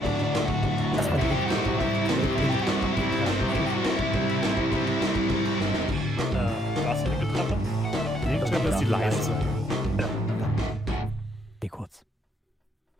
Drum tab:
CC |xxxxxx--|xxxxxxxx|xxxxxxxx|xxxxxxxx|
HH |--------|--------|--------|--------|
SD |--o---o-|--o---o-|--o---o-|--o---o-|
T1 |--------|--------|--------|--------|
T2 |--------|--------|--------|--------|
FT |-------o|--------|--------|--------|
BD |o--oo---|o--oo--o|o--oo--o|o--oo--o|

CC |xxxxxx--|x-------|--------|--------|
HH |--------|--o-o-o-|o-o-o-o-|o-o-o-o-|
SD |--o---oo|--o---o-|--o---o-|--o---o-|
T1 |--------|--------|--------|--------|
T2 |--------|--------|--------|--------|
FT |--------|--------|--------|--------|
BD |o--oo---|o--o----|o--o----|o--o----|

CC |--------|--x-----|
HH |o-o-----|--------|
SD |--o-o---|o-------|
T1 |-----o--|--------|
T2 |------o-|--------|
FT |-------o|--------|
BD |o--o----|o-o-----|